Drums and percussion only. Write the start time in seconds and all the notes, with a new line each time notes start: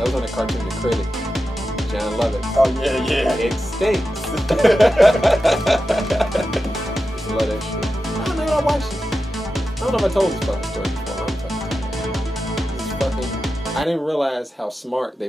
0.06 kick, snare, closed hi-hat
0.17 closed hi-hat
0.27 closed hi-hat, open hi-hat
0.38 closed hi-hat
0.49 kick, snare, closed hi-hat
0.60 closed hi-hat
0.70 closed hi-hat, open hi-hat
0.82 closed hi-hat
0.92 kick, snare, closed hi-hat
1.03 closed hi-hat
1.14 closed hi-hat, open hi-hat
1.25 closed hi-hat
1.35 kick, snare, closed hi-hat
1.46 closed hi-hat
1.57 closed hi-hat, open hi-hat
1.68 closed hi-hat
1.78 kick, snare, closed hi-hat
1.89 snare, closed hi-hat
2.00 closed hi-hat, open hi-hat
2.11 open hi-hat
2.21 kick, snare, closed hi-hat
2.33 snare, closed hi-hat
2.43 closed hi-hat, open hi-hat
2.54 closed hi-hat
2.65 kick, snare, closed hi-hat
2.76 closed hi-hat
2.86 closed hi-hat, open hi-hat
2.97 closed hi-hat
3.08 kick, snare, closed hi-hat
3.19 closed hi-hat
3.29 closed hi-hat, open hi-hat
3.41 closed hi-hat
3.51 kick, snare, closed hi-hat
3.62 closed hi-hat
3.73 closed hi-hat, open hi-hat
3.84 closed hi-hat
3.94 kick, snare, closed hi-hat
4.05 closed hi-hat
4.16 closed hi-hat, open hi-hat
4.27 closed hi-hat
4.37 kick, snare, closed hi-hat
4.49 closed hi-hat
4.59 closed hi-hat, open hi-hat
4.70 closed hi-hat
4.81 kick, snare, closed hi-hat
4.92 closed hi-hat
5.02 closed hi-hat, open hi-hat
5.13 closed hi-hat
5.24 kick, snare, closed hi-hat
5.35 snare, closed hi-hat
5.45 closed hi-hat, open hi-hat
5.57 open hi-hat
5.67 kick, snare, closed hi-hat
5.78 snare, closed hi-hat
5.88 snare, closed hi-hat, open hi-hat
5.94 snare, closed hi-hat
6.00 snare, closed hi-hat
6.05 snare, closed hi-hat
6.10 kick, snare, closed hi-hat
6.21 closed hi-hat
6.32 closed hi-hat, open hi-hat
6.43 closed hi-hat
6.53 kick, snare, closed hi-hat
6.64 closed hi-hat
6.75 closed hi-hat, open hi-hat
6.86 closed hi-hat
6.96 kick, snare, closed hi-hat
7.08 closed hi-hat
7.18 closed hi-hat, open hi-hat
7.29 closed hi-hat
7.40 kick, snare, closed hi-hat
7.51 closed hi-hat
7.61 closed hi-hat, open hi-hat
7.72 closed hi-hat
7.83 kick, snare, closed hi-hat
7.94 closed hi-hat
8.04 closed hi-hat, open hi-hat
8.15 closed hi-hat
8.26 kick, snare, closed hi-hat, open hi-hat
8.37 closed hi-hat
8.47 closed hi-hat, open hi-hat
8.59 snare, closed hi-hat
8.69 kick, snare, closed hi-hat
8.80 snare, closed hi-hat
8.91 closed hi-hat, open hi-hat
9.02 open hi-hat
9.12 kick, snare, closed hi-hat
9.23 snare, closed hi-hat
9.34 closed hi-hat, open hi-hat
9.45 closed hi-hat
9.55 kick, snare, closed hi-hat
9.66 closed hi-hat
9.77 closed hi-hat, open hi-hat
9.88 closed hi-hat
9.98 kick, snare, closed hi-hat
10.10 closed hi-hat
10.20 closed hi-hat, open hi-hat
10.31 closed hi-hat
10.42 kick, snare, closed hi-hat
10.53 closed hi-hat
10.63 closed hi-hat, open hi-hat
10.74 closed hi-hat
10.85 kick, snare, closed hi-hat
10.96 closed hi-hat
11.06 closed hi-hat, open hi-hat
11.18 closed hi-hat
11.28 kick, snare, closed hi-hat
11.39 closed hi-hat
11.50 closed hi-hat, open hi-hat
11.61 closed hi-hat
11.71 kick, snare, closed hi-hat
11.82 closed hi-hat
11.93 closed hi-hat, open hi-hat
12.04 closed hi-hat
12.14 kick, snare, closed hi-hat
12.25 snare, closed hi-hat
12.36 closed hi-hat, open hi-hat
12.47 open hi-hat
12.57 kick, snare, closed hi-hat
12.69 snare, closed hi-hat
12.79 closed hi-hat, open hi-hat
12.90 closed hi-hat
13.01 kick, snare, closed hi-hat
13.12 closed hi-hat
13.22 closed hi-hat, open hi-hat
13.33 closed hi-hat
13.44 kick, snare, closed hi-hat
13.55 closed hi-hat
13.65 closed hi-hat, open hi-hat
13.77 closed hi-hat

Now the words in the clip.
I was on that cartoon, The Critic. Jon Lovitz. Oh yeah, yeah. It stinks. used to love that shit. Nah, man, I watched. I don't know if I told this fucking story before, but I'm gonna fucking tell it. This fucking. I didn't realize how smart they.